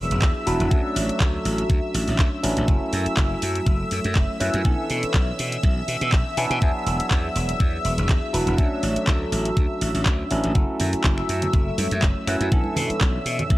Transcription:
Already playing: F#3 B3 D4 E4 G#4 E5 E6
0.11 E1, closed hi-hat
0.22 E2, kick, clap, closed hi-hat
0.46 E1 F#3 B3 D4 E4 B4, open hi-hat
0.60 E1, closed hi-hat
0.70 D2 F#3 A3 C#4 D4 A4, kick, closed hi-hat
0.96 A1, open hi-hat
1.09 muted slap bass stroke, closed hi-hat
1.20 D2, kick, clap, closed hi-hat
1.45 A1, open hi-hat
1.58 closed hi-hat
1.70 D2, kick, closed hi-hat
1.94 A1, open hi-hat
2.08 A1, open hi-hat
2.19 D2, kick, clap, closed hi-hat
2.43 A1 F#3 A3 C#4 D4 B4, open hi-hat
2.57 A1, closed hi-hat
2.67 F#1 F#3 A3 C#4 E4 A4 E5 E6, kick, closed hi-hat
2.93 F#2, open hi-hat
3.06 muted slap bass stroke, closed hi-hat
3.17 F#1, kick, clap, closed hi-hat
3.42 F#2, open hi-hat
3.55 closed hi-hat
3.66 F#1, kick, closed hi-hat
3.91 F#2, open hi-hat
4.04 F#2, closed hi-hat
4.15 F#1, kick, clap, closed hi-hat
4.40 F#2 F#3 A3 C#4 E4 B4, open hi-hat
4.54 F#2, closed hi-hat
4.64 B1 E3 B3 C#4 D4 A4, kick, closed hi-hat
4.90 B2, open hi-hat
5.03 muted slap bass stroke, closed hi-hat
5.14 B1, kick, clap, closed hi-hat
5.39 B2, open hi-hat
5.52 closed hi-hat
5.63 B1, kick, closed hi-hat
5.88 B2, open hi-hat
6.01 B2, closed hi-hat
6.12 B1, kick, clap, closed hi-hat
6.37 B2 E3 B3 C#4 D4 B4, open hi-hat
6.50 B2, closed hi-hat
6.61 E2 F#3 B3 D4 E4 G#4, kick, closed hi-hat
6.86 E1, open hi-hat
7.00 muted slap bass stroke, closed hi-hat
7.11 E2, kick, clap, closed hi-hat
7.36 E1, open hi-hat
7.49 closed hi-hat
7.60 E2, kick, closed hi-hat
7.85 E1, open hi-hat
7.98 E1, closed hi-hat
8.09 E2, kick, clap, closed hi-hat
8.33 E1 F#3 B3 D4 E4 B4, open hi-hat
8.47 E1, closed hi-hat
8.57 D2 F#3 A3 C#4 D4 A4, kick, closed hi-hat
8.83 A1, open hi-hat
8.96 muted slap bass stroke, closed hi-hat
9.07 D2, kick, clap, closed hi-hat
9.32 A1, open hi-hat
9.45 closed hi-hat
9.57 D2, kick, closed hi-hat
9.81 A1, open hi-hat
9.95 A1, open hi-hat
10.06 D2, kick, clap, closed hi-hat
10.30 A1 F#3 A3 C#4 D4 B4, open hi-hat
10.44 A1, closed hi-hat
10.54 F#1 F#3 A3 C#4 E4 A4 E5 E6, kick, closed hi-hat
10.80 F#2, open hi-hat, low conga
10.93 muted slap bass stroke, closed hi-hat
11.04 F#1, kick, clap, closed hi-hat
11.18 finger snap
11.29 F#2, open hi-hat
11.42 closed hi-hat, low conga
11.53 F#1, kick, closed hi-hat
11.78 F#2, open hi-hat, high conga
11.91 F#2, closed hi-hat
12.02 F#1, kick, clap, closed hi-hat
12.27 F#2 F#3 A3 C#4 E4 B4, finger snap, open hi-hat
12.41 F#2, closed hi-hat
12.51 B1 E3 B3 C#4 D4 A4, kick, closed hi-hat
12.64 high conga
12.76 B2, open hi-hat, low conga
12.90 muted slap bass stroke, closed hi-hat, high conga
13.01 B1, kick, clap, closed hi-hat
13.26 B2, open hi-hat
13.39 closed hi-hat, low conga
13.50 B1, kick, closed hi-hat

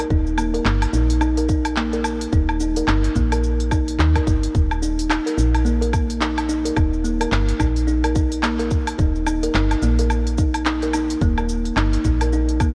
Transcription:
0.10 D#1 D#4, kick, shaker
0.27 shaker
0.38 A#3, low woodblock, shaker
0.54 A#4, open hi-hat, shaker
0.65 G1, clap, shaker
0.82 open hi-hat, low woodblock, shaker
0.93 A#1 D#4, shaker
1.10 open hi-hat, shaker
1.21 D#4, low woodblock, shaker
1.38 A#4, open hi-hat, shaker
1.49 D#4, kick, shaker
1.65 open hi-hat, low woodblock, shaker
1.77 A#3, clap, shaker
1.93 A#4, open hi-hat, shaker
2.04 low woodblock, shaker
2.21 open hi-hat, shaker
2.32 D#1 D#4, kick, shaker
2.49 low woodblock, shaker
2.60 D#4, shaker
2.76 A#4, open hi-hat, shaker
2.88 G1 D#4, clap, low woodblock, shaker
3.04 open hi-hat, shaker
3.16 A#1 A#3, kick, shaker
3.32 A#4, open hi-hat, low woodblock, shaker
3.44 shaker
3.60 open hi-hat, shaker
3.71 D#4, kick, low woodblock, shaker
3.88 open hi-hat, shaker
3.99 D#2 D#4, clap, shaker
4.15 A#4, kick, open hi-hat, low woodblock, shaker
4.27 G1 D#4, kick, shaker
4.43 open hi-hat, shaker
4.55 D#1, kick, shaker
4.71 low woodblock, shaker
4.82 D#4, shaker
4.99 open hi-hat, shaker
5.10 D#4, clap, low woodblock, shaker
5.26 A#4, open hi-hat, shaker
5.37 A#1 D#4, shaker
5.55 open hi-hat, low woodblock, shaker
5.65 A#3, shaker
5.82 A#4, open hi-hat, shaker
5.93 kick, low woodblock, shaker
6.10 open hi-hat, shaker
6.21 D#4, clap, shaker
6.38 open hi-hat, low woodblock, shaker
6.49 D#4, shaker
6.65 A#4, open hi-hat, shaker
6.76 D#1 D#4, kick, low woodblock, shaker
6.93 shaker
7.04 A#3, shaker
7.21 A#4, open hi-hat, low woodblock, shaker
7.32 G1, clap, shaker
7.49 open hi-hat, shaker
7.60 A#1 D#4, kick, low woodblock, shaker
7.76 open hi-hat, shaker
7.87 D#4, shaker
8.04 A#4, open hi-hat, low woodblock, shaker
8.15 D#4, kick, shaker
8.32 open hi-hat, shaker
8.43 A#3, clap, low woodblock, shaker
8.59 A#4, open hi-hat, shaker
8.71 kick, shaker
8.87 open hi-hat, low woodblock, shaker
8.98 D#1 D#4, kick, shaker
9.15 shaker
9.26 D#4, low woodblock, shaker
9.43 A#4, open hi-hat, shaker
9.54 G1 D#4, clap, shaker
9.71 open hi-hat, low woodblock, shaker
9.82 A#1 A#3, shaker
9.99 A#4, open hi-hat, shaker
10.10 low woodblock, shaker
10.27 open hi-hat, shaker
10.38 D#4, kick, shaker
10.54 open hi-hat, low woodblock, shaker
10.65 D#4, clap, shaker
10.82 A#4, open hi-hat, shaker
10.93 D#4, low woodblock, shaker
11.10 open hi-hat, shaker
11.21 D#1 A#3, kick, shaker
11.38 A#4, low woodblock, shaker
11.49 shaker
11.65 open hi-hat, shaker
11.77 G1 D#4, clap, low woodblock, shaker
11.93 open hi-hat, shaker
12.05 A#1 D#4, kick, shaker
12.21 A#4, open hi-hat, low woodblock, shaker
12.33 D#4, shaker
12.49 open hi-hat, shaker
12.60 A#3, kick, low woodblock, shaker

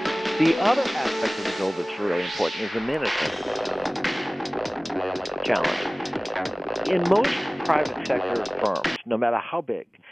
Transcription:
Already playing: F#2 F#3 A3 C#4 F#4 G#5, riser
0.05 A3 A4, kick, snare, closed hi-hat
0.25 snare, closed hi-hat
0.45 B3 B4, kick, snare, closed hi-hat
0.65 snare, closed hi-hat
0.85 kick, snare, closed hi-hat
1.05 A3 A4, snare, closed hi-hat
1.25 kick, snare, closed hi-hat
1.45 snare, open hi-hat
1.65 noise sweep
3.05 snare
3.16 snare
3.25 F#1, kick, closed hi-hat, crash, sub drop
3.45 A1
3.56 closed hi-hat
3.65 F#1, closed hi-hat
3.85 F#1, closed hi-hat
3.96 closed hi-hat
4.05 snare, clap, closed hi-hat
4.25 F#1
4.45 closed hi-hat
4.56 A1
4.65 kick, open hi-hat
4.76 E1
4.85 closed hi-hat
4.96 F#2
5.16 kick, closed hi-hat
5.25 F#1, closed hi-hat
5.45 F#1, closed hi-hat
5.56 closed hi-hat
5.65 snare, clap, closed hi-hat
5.85 F#1
6.05 closed hi-hat
6.16 A1, kick
6.25 open hi-hat
6.36 F#2
6.45 F#1, kick, closed hi-hat
6.65 A1
6.76 closed hi-hat
6.85 F#1, closed hi-hat
7.05 F#1, closed hi-hat
7.16 closed hi-hat
7.25 snare, clap, closed hi-hat
7.45 F#1
7.65 closed hi-hat
7.75 A1
7.85 kick, open hi-hat
7.96 E1
8.05 closed hi-hat
8.16 F#2
8.36 kick, closed hi-hat
8.45 F#1, closed hi-hat
8.65 closed hi-hat
8.76 closed hi-hat
8.85 F#1, snare, clap, closed hi-hat

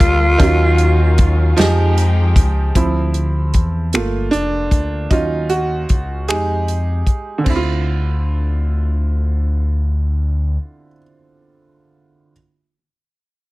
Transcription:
Already playing: G3 A#3 F4 A4 A#4 A5
0.00 D2, kick, closed hi-hat
0.38 D#2 D#3 F#3 C#4 F4, kick, closed hi-hat
0.42 F#3
0.78 closed hi-hat
1.18 kick, closed hi-hat
1.56 F2 F3 G#3 D#4 G4 G5, snare, closed hi-hat
1.61 G#4
1.97 closed hi-hat
2.36 C#2, kick, closed hi-hat
2.75 D2 F3 C4 E4, kick, closed hi-hat
3.14 closed hi-hat
3.54 E2, kick, closed hi-hat
3.93 G1 A3 A#3 F4, finger snap, closed hi-hat
4.31 F1 D4, closed hi-hat
4.71 D2, kick, closed hi-hat
5.10 D#2 F#3 C#4 D#4 F4, kick, closed hi-hat
5.49 F#4, closed hi-hat
5.89 C#2, kick, closed hi-hat
6.28 F2 G#3 D#4 G4 G#4, finger snap, closed hi-hat
6.68 closed hi-hat
7.07 kick, closed hi-hat
7.38 D3
7.44 D2 C4, kick, crash
7.50 E4
7.56 F4

